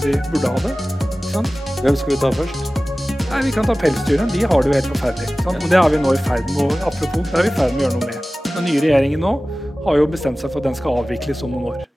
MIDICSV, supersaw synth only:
0, 0, Header, 1, 2, 480
1, 0, Start_track
1, 0, Key_signature, -5, "major"
1, 0, Tempo, 437956
1, 144, Time_signature, 4, 2, 24, 8
1, 12978, End_track
2, 0, Start_track
2, 0, Title_t, "Supersaw synth"
2, 0, Program_c, 0, 81
2, 142, Note_on_c, 0, 78, 103
2, 429, Note_off_c, 0, 78, 0
2, 503, Note_on_c, 0, 77, 89
2, 694, Note_off_c, 0, 77, 0
2, 742, Note_on_c, 0, 75, 97
2, 1029, Note_off_c, 0, 75, 0
2, 1102, Note_on_c, 0, 73, 94
2, 1485, Note_off_c, 0, 73, 0
2, 1583, Note_on_c, 0, 73, 94
2, 1965, Note_off_c, 0, 73, 0
2, 2063, Note_on_c, 0, 73, 100
2, 2350, Note_off_c, 0, 73, 0
2, 2423, Note_on_c, 0, 72, 89
2, 2614, Note_off_c, 0, 72, 0
2, 2663, Note_on_c, 0, 68, 96
2, 2950, Note_off_c, 0, 68, 0
2, 3024, Note_on_c, 0, 73, 100
2, 3406, Note_off_c, 0, 73, 0
2, 3503, Note_on_c, 0, 70, 97
2, 3885, Note_off_c, 0, 70, 0
2, 3983, Note_on_c, 0, 80, 103
2, 4270, Note_off_c, 0, 80, 0
2, 4343, Note_on_c, 0, 78, 89
2, 4534, Note_off_c, 0, 78, 0
2, 4582, Note_on_c, 0, 75, 99
2, 4869, Note_off_c, 0, 75, 0
2, 4942, Note_on_c, 0, 80, 97
2, 5325, Note_off_c, 0, 80, 0
2, 5422, Note_on_c, 0, 77, 93
2, 5805, Note_off_c, 0, 77, 0
2, 5902, Note_on_c, 0, 82, 104
2, 6189, Note_off_c, 0, 82, 0
2, 6263, Note_on_c, 0, 80, 92
2, 6454, Note_off_c, 0, 80, 0
2, 6502, Note_on_c, 0, 77, 96
2, 6789, Note_off_c, 0, 77, 0
2, 6862, Note_on_c, 0, 82, 99
2, 7245, Note_off_c, 0, 82, 0
2, 7342, Note_on_c, 0, 78, 97
2, 7725, Note_off_c, 0, 78, 0
2, 7822, Note_on_c, 0, 78, 100
2, 8109, Note_off_c, 0, 78, 0
2, 8183, Note_on_c, 0, 77, 92
2, 8374, Note_off_c, 0, 77, 0
2, 8422, Note_on_c, 0, 73, 95
2, 8709, Note_off_c, 0, 73, 0
2, 8783, Note_on_c, 0, 75, 95
2, 9165, Note_off_c, 0, 75, 0
2, 9263, Note_on_c, 0, 77, 93
2, 9645, Note_off_c, 0, 77, 0
2, 9743, Note_on_c, 0, 73, 96
2, 10030, Note_off_c, 0, 73, 0
2, 10104, Note_on_c, 0, 72, 85
2, 10295, Note_off_c, 0, 72, 0
2, 10344, Note_on_c, 0, 68, 93
2, 10630, Note_off_c, 0, 68, 0
2, 10703, Note_on_c, 0, 73, 94
2, 11085, Note_off_c, 0, 73, 0
2, 11183, Note_on_c, 0, 70, 89
2, 11565, Note_off_c, 0, 70, 0
2, 11663, Note_on_c, 0, 80, 96
2, 11950, Note_off_c, 0, 80, 0
2, 12023, Note_on_c, 0, 78, 89
2, 12214, Note_off_c, 0, 78, 0
2, 12263, Note_on_c, 0, 75, 90
2, 12550, Note_off_c, 0, 75, 0
2, 12623, Note_on_c, 0, 80, 96
2, 12978, Note_off_c, 0, 80, 0
2, 12978, End_track
0, 0, End_of_file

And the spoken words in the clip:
de burde ha det. Hvem skal vi ta først? Nei, vi kan ta pelsdyrene. De har det jo helt forferdelig. Sant? Men det er vi nå i ferd med apropos, det er vi i ferd med å gjøre noe med. Så Den nye regjeringen nå har jo bestemt seg for at den skal avvikles om noen år.